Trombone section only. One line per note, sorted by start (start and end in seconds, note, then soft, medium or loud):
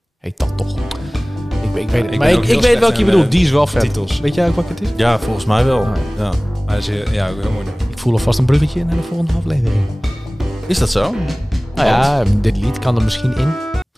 0.40 0.70 B2 loud
0.40 0.70 G3 medium
0.40 0.70 D4 loud
0.77 1.07 E3 medium
0.77 1.07 C4 medium
0.77 1.07 E4 medium
1.14 1.84 B2 medium
1.14 1.84 G3 loud
1.14 1.84 D4 loud
1.88 2.58 B2 medium
1.88 2.58 G3 loud
1.88 2.58 E4 loud
3.74 4.03 E3 medium
3.74 4.03 C4 medium
3.74 4.03 E4 medium
4.09 4.40 B2 medium
4.09 4.40 G3 medium
4.09 4.40 D4 medium
4.46 4.76 B2 medium
4.46 4.77 G3 medium
4.46 4.77 D4 medium
4.84 5.14 B2 medium
4.84 5.14 G3 medium
4.84 5.14 E4 medium
5.21 5.51 E3 medium
5.21 5.51 B3 medium
5.21 5.51 G4 medium
5.58 6.15 E3 medium
5.58 6.14 B3 medium
5.58 6.14 G4 loud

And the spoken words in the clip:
Heet dat toch? Ik, weet- ik Ja, weet het. ik maar ik, weet welke je bedoelt. eh, Die is wel vet. titels. Weet jij ook wat het is? Ja, volgens mij wel. Oh, ja. ja. Maar dat is heel- ja, ook een heel mooi nummer. Ik voel alvast een bruggetje naar de volgende aflevering. Is dat zo? Nou ja, dit lied kan er misschien in.